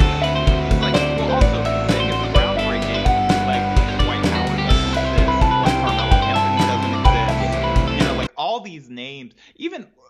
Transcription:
0.00 D2 D3 A3 C4 F#4 A4, kick, crash
0.22 A3 C4 F#4 B4 E5, ride
0.36 C5
0.46 D2 D3 A3 C4 F#4, kick, ride
0.59 B4
0.71 D2, kick, ride
0.83 B4
0.94 D2 D3 A3 C4 F#4 C5 D5, snare, ride
1.17 D2 A3 C4 F#4 A4, ride
1.29 B4 C5
1.41 A1 D3 A3 C4 F#4 D5, kick, snare, ride
1.54 C5
1.65 A3 C4 F#4 E5, ride
1.88 D3 A3 C4 F#4 B4, snare, ride
2.00 C5
2.12 A3 C4 F#4, ride
2.23 D5
2.35 G1 G2 D3 G3 B3 D4 B4 D5, kick, ride
2.57 G3 B3 D4 A4 E5, ride
2.71 G4
2.82 D3 G3 B3 D4, ride
2.94 B4
3.05 G1 F#5, kick, ride
3.18 A4
3.29 G2 D3 G3 B3 D4 B4, snare, ride
3.53 G3 B3 D4 C5, ride
3.64 B4
3.77 G1 D3 G3 B3 D4, kick, ride
3.89 C5
3.99 G1 G3 B3 D4 D5, kick, ride
4.23 E2 G2 D3 G3 B3 D4 B4, snare, ride
4.35 F#4
4.47 D2 G3 B3 D4, ride
4.58 G4
4.69 C2 C3 G3 C4 E4 A4, kick, crash
4.93 G3 C4 E4 B4 E5, ride
5.05 C5
5.17 C2 C3 G3 C4 E4, kick, ride
5.28 B4
5.41 C2 A5, kick, ride
5.51 B4
5.63 C2 C3 G3 C4 E4 C5 G5, snare, ride
5.87 C2 G3 C4 E4 G4, ride
5.99 B4
6.11 G2 C3 G3 C4 E4 G5, kick, ride
6.22 C5
6.34 G3 C4 E4 E5 A5, snare, ride
6.57 C3 G3 C4 E4 B4, snare, ride
6.69 C5
6.82 G3 C4 E4, ride
6.93 D5
7.05 C2 C3 E3 A3 C4 E4 B4 G5, kick, ride
7.28 A3 C4 E4 A4 E5, snare, ride
7.40 G4
7.52 E3 A3 C4 E4, ride
7.64 B4
7.76 C2, kick, ride
7.88 A4
7.99 C3 E3 A3 C4 E4 B4, snare, ride
8.23 E4 C5, snare, ride

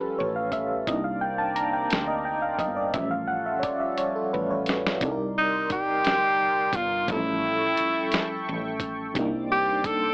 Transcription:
Already playing: F3 G3 C#4 F4 G4 A4 B4
0.19 A1 C#5
0.36 F5
0.52 E5, kick, closed hi-hat
0.87 C2 C3 A#3 C4 D4 D#4 A#4 D5 D#5, kick, closed hi-hat
1.04 F5
1.21 G5
1.38 A5
1.56 A#5, closed hi-hat
1.73 G5
1.90 D2, snare, closed hi-hat
2.07 D#5
2.25 G5
2.42 F5
2.59 G1 D#5, kick, closed hi-hat
2.76 D5
2.93 A1 F3 G3 C#4 F4 A4 E5, kick, closed hi-hat
3.11 F5
3.28 F#5
3.46 E5
3.60 C#5 D5, kick, closed hi-hat
3.64 muted fretless electric bass stroke
3.80 E5
3.98 C#5, muted fretless electric bass stroke, closed hi-hat
4.16 A4
4.33 A1 F3 G3 C#4 B4
4.51 C#5
4.66 snare, closed hi-hat
4.87 snare
5.00 C2 C3 G3 D#4 A#4 D5 C6, kick, closed hi-hat
5.05 A4
5.12 A#4
5.38 D#4
5.70 G4, kick, closed hi-hat
6.05 D2, snare, closed hi-hat
6.73 G1 F4, kick, closed hi-hat
7.07 A1 A2 F3 G3 B3 E4 A4 E5 G5 C#6, kick, closed hi-hat
7.12 C#4 A4
7.77 muted fretless electric bass stroke, closed hi-hat
8.12 muted fretless electric bass stroke, snare, closed hi-hat
8.49 A1
8.80 kick, closed hi-hat
9.14 C2 C3 G3 D4 D#4 C5 D5 G5 D6, kick, closed hi-hat
9.18 A#3
9.51 G4
9.84 A4, kick, closed hi-hat

